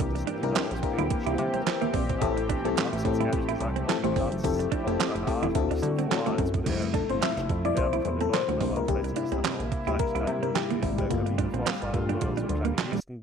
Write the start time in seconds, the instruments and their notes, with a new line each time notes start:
Already playing: analog synth pad E3 A#3 C4 G4, fm electric piano D4 E4 G4 A#4
0.00 analog synth bass C2, kick, closed hi-hat, low conga
0.15 muted clean electric guitar stroke, closed hi-hat, muted conga
0.27 clean electric guitar D4, closed hi-hat
0.43 analog synth bass C2, clean electric guitar C4, fm electric piano D4 E4 G4 A#4, closed hi-hat
0.55 clean electric guitar C4, snare, clap, closed hi-hat, high conga
0.71 analog synth bass A#1, muted clean electric guitar stroke, closed hi-hat
0.83 fm electric piano D4 E4 G4 A#4, kick, closed hi-hat
0.98 analog synth bass D2, clean electric guitar E4, closed hi-hat, high conga, low conga
1.10 kick, closed hi-hat, muted conga
1.26 analog synth bass C2, clean electric guitar E4, closed hi-hat
1.38 analog synth bass C3, muted clean electric guitar stroke, closed hi-hat, high conga
1.54 clean electric guitar C4, closed hi-hat, high conga
1.66 fm electric piano E4 C5, muted clean electric guitar stroke, snare, clap, closed hi-hat, muted conga
1.82 clean electric guitar A#3, fm electric piano G4 E5, closed hi-hat, low conga
1.93 analog synth bass A#1, clean electric guitar C4, fm electric piano D5, kick, open hi-hat, high conga
2.09 fm electric piano E4 C5, kick, closed hi-hat
2.21 analog synth bass A1, analog synth pad A3, fm electric piano C4 E4 G4 A4, kick, closed hi-hat, low conga
2.36 muted clean electric guitar stroke, closed hi-hat, muted conga
2.49 clean electric guitar D4, kick, closed hi-hat
2.65 analog synth bass C2, fm electric piano C4 E4 G4 A4, clean electric guitar C4, closed hi-hat
2.77 clean electric guitar C4, snare, clap, closed hi-hat, high conga
2.93 analog synth bass A1, muted clean electric guitar stroke, closed hi-hat
3.05 analog synth bass A2, fm electric piano C4 E4 G4 A4, kick, closed hi-hat
3.20 clean electric guitar E4, closed hi-hat, high conga, low conga
3.32 analog synth bass A1, kick, closed hi-hat, muted conga
3.48 clean electric guitar E4, closed hi-hat
3.60 analog synth bass C2, muted clean electric guitar stroke, closed hi-hat, high conga
3.76 clean electric guitar C4, closed hi-hat, high conga
3.88 fm electric piano C4 E4 G4 A4, muted clean electric guitar stroke, snare, clap, closed hi-hat
4.04 analog synth bass A1, clean electric guitar A3, fm electric piano C4 E4 G4 C5, closed hi-hat, muted conga, low conga
4.16 analog synth bass G1, clean electric guitar C4, kick, open hi-hat, high conga
4.32 analog synth bass F#1, closed hi-hat
4.43 analog synth bass F1, analog synth pad F3 E4 G4, fm electric piano C4 E4 G4 A4, kick, closed hi-hat, muted conga, low conga
4.59 muted clean electric guitar stroke, closed hi-hat, muted conga
4.72 clean electric guitar D4, kick, closed hi-hat
4.87 analog synth bass F1, fm electric piano C4 E4 G4 A4, clean electric guitar C4, closed hi-hat
4.99 clean electric guitar C4, snare, clap, closed hi-hat, high conga
5.14 analog synth bass F1, muted clean electric guitar stroke, closed hi-hat, muted conga
5.27 fm electric piano C4 E4 G4 A4, kick, open hi-hat
5.42 analog synth bass E1, clean electric guitar E4, closed hi-hat, high conga, low conga
5.55 analog synth bass D2, analog synth pad D3 C4 F#4, fm electric piano C4 E4 F#4 A4, kick, closed hi-hat
5.70 analog synth bass D2, clean electric guitar D4, closed hi-hat, muted conga
5.83 analog synth bass D3, muted clean electric guitar stroke, closed hi-hat, high conga
5.99 clean electric guitar C4, closed hi-hat, high conga
6.10 fm electric piano C4 E4 F#4 A4, muted clean electric guitar stroke, snare, clap, closed hi-hat
6.26 clean electric guitar A3, fm electric piano C4 E4 F#4 A4, closed hi-hat, low conga
6.38 analog synth bass F#2, clean electric guitar C4, kick, closed hi-hat, high conga
6.54 kick, closed hi-hat
6.66 analog synth bass F1, analog synth pad C3 F3 A3 E4, fm electric piano G3 A3 E4, kick, closed hi-hat, crash, low conga
6.81 muted clean electric guitar stroke, closed hi-hat, muted conga
6.94 clean electric guitar D4, fm electric piano A4, kick, closed hi-hat
7.09 analog synth bass G1, clean electric guitar C4, fm electric piano C5, closed hi-hat
7.21 clean electric guitar C4, fm electric piano E5, snare, clap, closed hi-hat, high conga
7.37 analog synth bass F1, muted clean electric guitar stroke, closed hi-hat
7.49 analog synth bass F2, kick, closed hi-hat
7.65 clean electric guitar E4, fm electric piano D5, closed hi-hat, high conga
7.77 analog synth bass C2, fm electric piano C5, kick, closed hi-hat, muted conga
7.93 clean electric guitar E4, closed hi-hat, muted conga
8.05 analog synth bass E2, muted clean electric guitar stroke, closed hi-hat, high conga
8.21 clean electric guitar C4, fm electric piano A4, closed hi-hat, high conga
8.33 fm electric piano C5, muted clean electric guitar stroke, snare, clap, closed hi-hat, muted conga
8.48 analog synth bass D2, clean electric guitar A3, closed hi-hat, muted conga, low conga
8.60 analog synth bass C2, analog synth pad G3 A#3 E4, fm electric piano A#3 D4 E4, clean electric guitar A#3, kick, open hi-hat, high conga
8.76 analog synth bass C#2, fm electric piano A#4, closed hi-hat
8.88 analog synth bass C2, fm electric piano G4, kick, closed hi-hat, muted conga, low conga
9.04 muted clean electric guitar stroke, closed hi-hat
9.16 clean electric guitar D4, fm electric piano E4, closed hi-hat
9.32 analog synth bass C2, clean electric guitar C4, fm electric piano G4, closed hi-hat
9.44 clean electric guitar C4, snare, clap, closed hi-hat, muted conga, high conga
9.59 analog synth bass A#1, muted clean electric guitar stroke, closed hi-hat, muted conga
9.72 kick, closed hi-hat
9.87 analog synth bass D2, clean electric guitar E4, fm electric piano G4, closed hi-hat, high conga
9.99 fm electric piano A#4, kick, closed hi-hat
10.15 analog synth bass C2, clean electric guitar E4, closed hi-hat, muted conga
10.27 analog synth bass C3, muted clean electric guitar stroke, closed hi-hat, high conga
10.43 clean electric guitar C4, fm electric piano A#4, closed hi-hat, high conga
10.55 fm electric piano G4, muted clean electric guitar stroke, snare, clap, closed hi-hat, muted conga
10.70 clean electric guitar A#3, closed hi-hat, low conga
10.82 analog synth bass G#1, clean electric guitar C4, fm electric piano E4, kick, open hi-hat, high conga
10.98 fm electric piano G4, kick, closed hi-hat
11.09 analog synth bass G1, analog synth pad A#2 D3 F4, fm electric piano A3 A#3 F4, kick, closed hi-hat, muted conga, low conga
11.25 muted clean electric guitar stroke, closed hi-hat, muted conga
11.38 clean electric guitar D4, kick, closed hi-hat
11.54 analog synth bass A#1, clean electric guitar C4, closed hi-hat
11.66 clean electric guitar C4, snare, clap, closed hi-hat, high conga
11.80 analog synth bass G1, muted clean electric guitar stroke, closed hi-hat, muted conga
11.93 analog synth bass G2, fm electric piano A3 A#3 F4, kick, closed hi-hat
12.09 clean electric guitar D4, closed hi-hat, high conga
12.21 analog synth bass A#1, kick, closed hi-hat
12.37 clean electric guitar D4, closed hi-hat, muted conga
12.49 analog synth bass D2, muted clean electric guitar stroke, closed hi-hat, high conga
12.65 clean electric guitar A#3, closed hi-hat, high conga
12.77 muted clean electric guitar stroke, snare, clap, closed hi-hat, muted conga
12.92 analog synth bass A#1, clean electric guitar G3, closed hi-hat, low conga